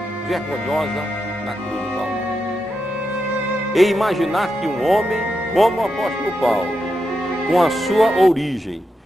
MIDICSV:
0, 0, Header, 1, 5, 480
1, 0, Start_track
1, 0, Key_signature, -5, "major"
1, 0, Tempo, 1060071
1, 709, Tempo, 1129944
1, 1189, Time_signature, 3, 2, 24, 8
1, 1189, Tempo, 1060071
1, 1669, Tempo, 1018676
1, 3799, End_track
2, 0, Start_track
2, 0, Title_t, "Cello"
2, 0, Program_c, 0, 42
2, 0, Note_on_c, 0, 77, 64
2, 704, Note_on_c, 0, 75, 60
2, 711, Note_off_c, 0, 77, 0
2, 940, Note_off_c, 0, 75, 0
2, 942, Note_on_c, 0, 73, 63
2, 1651, Note_off_c, 0, 73, 0
2, 1671, Note_on_c, 0, 73, 58
2, 2155, Note_on_c, 0, 77, 58
2, 2162, Note_off_c, 0, 73, 0
2, 2635, Note_on_c, 0, 68, 62
2, 2643, Note_off_c, 0, 77, 0
2, 3108, Note_off_c, 0, 68, 0
2, 3111, Note_on_c, 0, 68, 70
2, 3799, Note_off_c, 0, 68, 0
2, 3799, End_track
3, 0, Start_track
3, 0, Title_t, "Cello"
3, 0, Program_c, 1, 42
3, 0, Note_on_c, 1, 65, 93
3, 231, Note_on_c, 1, 63, 70
3, 238, Note_off_c, 1, 65, 0
3, 714, Note_on_c, 1, 66, 89
3, 720, Note_off_c, 1, 63, 0
3, 1196, Note_on_c, 1, 72, 96
3, 1203, Note_off_c, 1, 66, 0
3, 1672, Note_on_c, 1, 70, 74
3, 1679, Note_off_c, 1, 72, 0
3, 1793, Note_off_c, 1, 70, 0
3, 1796, Note_on_c, 1, 66, 79
3, 1920, Note_on_c, 1, 68, 82
3, 1927, Note_off_c, 1, 66, 0
3, 2159, Note_off_c, 1, 68, 0
3, 2162, Note_on_c, 1, 70, 91
3, 2521, Note_on_c, 1, 66, 77
3, 2528, Note_off_c, 1, 70, 0
3, 2638, Note_on_c, 1, 68, 88
3, 2645, Note_off_c, 1, 66, 0
3, 3111, Note_on_c, 1, 65, 80
3, 3118, Note_off_c, 1, 68, 0
3, 3231, Note_on_c, 1, 66, 83
3, 3238, Note_off_c, 1, 65, 0
3, 3349, Note_on_c, 1, 68, 80
3, 3356, Note_off_c, 1, 66, 0
3, 3465, Note_on_c, 1, 72, 88
3, 3472, Note_off_c, 1, 68, 0
3, 3601, Note_on_c, 1, 70, 94
3, 3608, Note_off_c, 1, 72, 0
3, 3799, Note_off_c, 1, 70, 0
3, 3799, End_track
4, 0, Start_track
4, 0, Title_t, "Cello"
4, 0, Program_c, 2, 42
4, 0, Note_on_c, 2, 56, 74
4, 705, Note_off_c, 2, 56, 0
4, 708, Note_on_c, 2, 60, 74
4, 942, Note_on_c, 2, 58, 71
4, 948, Note_off_c, 2, 60, 0
4, 1184, Note_off_c, 2, 58, 0
4, 1186, Note_on_c, 2, 56, 77
4, 2159, Note_on_c, 2, 53, 65
4, 2166, Note_off_c, 2, 56, 0
4, 2633, Note_off_c, 2, 53, 0
4, 2635, Note_on_c, 2, 61, 81
4, 2868, Note_off_c, 2, 61, 0
4, 2875, Note_on_c, 2, 60, 82
4, 3799, Note_off_c, 2, 60, 0
4, 3799, End_track
5, 0, Start_track
5, 0, Title_t, "Cello"
5, 0, Program_c, 3, 42
5, 0, Note_on_c, 3, 44, 66
5, 1189, Note_off_c, 3, 44, 0
5, 1191, Note_on_c, 3, 37, 64
5, 2161, Note_on_c, 3, 39, 64
5, 2168, Note_off_c, 3, 37, 0
5, 2634, Note_off_c, 3, 39, 0
5, 2637, Note_on_c, 3, 41, 68
5, 3799, Note_off_c, 3, 41, 0
5, 3799, End_track
0, 0, End_of_file